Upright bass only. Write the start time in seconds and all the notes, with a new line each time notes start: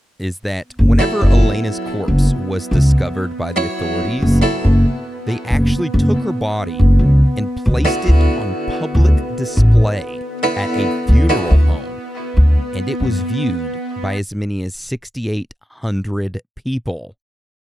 0.79 F#1
1.22 F#1
2.08 F#1
2.71 C#2
4.22 F#1
4.64 F#1
5.50 F#1
5.94 F#1
6.79 F#1
6.99 C#2
7.66 D2
8.07 D2
8.95 D2
9.57 A1
11.08 D2
11.51 D2
12.37 D2
13.00 F#2